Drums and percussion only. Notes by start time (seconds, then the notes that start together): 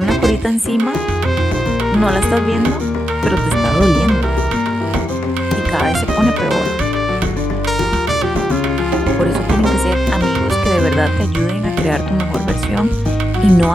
0.08 low bongo, low conga, high timbale, long guiro, claves
0.22 low bongo, low conga, high timbale, long guiro, claves
0.66 high bongo, high conga, long guiro
0.80 high conga, high timbale, claves
0.94 high bongo, high conga, short guiro
1.08 high conga, high timbale, short guiro
1.22 high bongo, high conga, low conga, high timbale, long guiro, claves
1.37 high conga, low conga, high timbale
1.51 high bongo, low bongo, short guiro
1.65 high conga, short guiro
1.80 high bongo, high conga, high timbale, long guiro, claves
1.94 high bongo, high conga, high timbale
2.08 high bongo, high conga, short guiro
2.22 high bongo, high conga, high timbale, short guiro, claves
2.37 high bongo, high conga, high timbale, long guiro
2.52 high bongo, high conga
2.65 high bongo, low bongo, high conga, high timbale, low timbale, short guiro, claves
2.80 high conga, short guiro
2.94 high bongo, high conga, long guiro
3.08 high conga, high timbale, claves
3.23 high bongo, high conga, short guiro
3.37 high conga, high timbale, short guiro
3.51 high bongo, high conga, low conga, high timbale, long guiro, claves
3.66 high conga, low conga, high timbale
3.80 high bongo, low bongo, high conga, short guiro
3.95 high conga, short guiro
4.08 high bongo, high conga, high timbale, long guiro, claves
4.23 high bongo, high conga, high timbale
4.37 high bongo, high conga, short guiro
4.51 high bongo, high conga, high timbale, short guiro, claves
4.66 high bongo, high conga, high timbale, long guiro
4.80 high conga
4.94 high bongo, low bongo, high conga, high timbale, low timbale, short guiro, claves
5.09 high conga, short guiro
5.23 high bongo, high conga, long guiro
5.37 high conga, high timbale, claves
5.51 high bongo, high conga, short guiro
5.65 high conga, high timbale, short guiro
5.80 high bongo, high conga, low conga, high timbale, long guiro, claves
5.94 high conga, low conga, high timbale
6.08 high bongo, low bongo, high conga, low timbale, short guiro
6.22 high conga, short guiro
6.36 high bongo, high timbale, long guiro, claves
6.51 high bongo, high conga, high timbale
6.65 high bongo, high conga, short guiro
6.79 high bongo, high conga, high timbale, short guiro, claves
6.93 high bongo, high conga, high timbale, long guiro
7.08 high bongo, high conga
7.22 high bongo, low bongo, high conga, high timbale, short guiro, claves
7.37 short guiro
7.50 high bongo, high conga, long guiro
7.65 high conga, high timbale, claves
7.79 high bongo, high conga, short guiro
7.93 high conga, high timbale, short guiro
8.07 high bongo, high conga, low conga, high timbale, claves
8.21 high conga, low conga, high timbale
8.36 high bongo, low bongo, low timbale, short guiro
8.50 high conga, short guiro
8.64 high bongo, high conga, high timbale, long guiro, claves
8.78 high conga, high timbale
8.92 high bongo, high conga, high timbale, short guiro
9.03 high bongo, high timbale, short guiro
9.07 high conga, claves
9.21 high conga, low timbale, long guiro
9.31 low bongo
9.35 high conga, low timbale
9.49 low bongo, high conga, low timbale, short guiro, claves
9.59 low bongo
9.63 high conga, low timbale, short guiro
9.69 low bongo
9.78 high conga, long guiro
9.92 high conga, high timbale, claves
10.06 high conga, short guiro
10.21 high timbale, short guiro
10.35 high conga, low conga, high timbale, long guiro, claves
10.49 high conga, low conga, high timbale
10.64 high conga, short guiro
10.78 high conga, short guiro
10.92 high conga, high timbale, long guiro, claves
11.07 high conga, high timbale
11.21 high conga, short guiro
11.35 high conga, high timbale, short guiro, claves
11.49 high conga, high timbale, long guiro
11.63 high conga
11.77 high conga, high timbale, low timbale, short guiro, claves
11.92 high conga, short guiro
12.06 high conga, long guiro
12.20 high conga, high timbale, claves
12.34 high conga, short guiro
12.48 high conga, high timbale, short guiro
12.63 high conga, low conga, high timbale, long guiro, claves
12.77 high conga, high timbale
12.91 high conga, short guiro
13.05 high conga, short guiro
13.20 high timbale, long guiro, claves
13.34 high conga, high timbale
13.49 high conga, short guiro
13.62 high conga, high timbale, short guiro, claves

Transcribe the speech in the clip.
una curita encima, no la estás viendo, pero te está doliendo. Y cada vez se pone peor. Por eso tienen que ser amigos que de verdad te ayuden a crear tu mejor versión y no